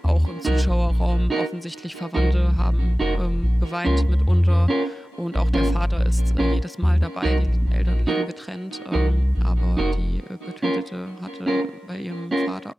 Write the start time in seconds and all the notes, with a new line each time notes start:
0.04 D#2
0.45 C2 D#4 F#4 A#4
0.69 A#1
0.89 A#1
1.30 D#4 F#4 A#4
2.14 C2 D#4 F#4 A#4
2.58 A#1
2.99 F1 D#4 F#4 A#4
3.43 A#1
3.84 C#2 C#4 F4 A#4
4.08 C#2
4.28 F2
4.68 C#4 F4 A#4
5.35 A#1
5.53 G#1 C#4 F4 A#4
5.97 A#1
6.38 A#1 C#4 F4 A#4
6.82 D#2
7.22 C2 D#4 F#4 A#4
7.47 A#1
7.67 A#1
8.07 D#4 F#4 A#4
8.92 C2 D#4 F#4 A#4
9.37 A#1
9.77 F1 D#4 F#4 A#4
10.62 C#4 F4 A#4
11.46 C#4 F4 A#4
12.31 C#4 F4 A#4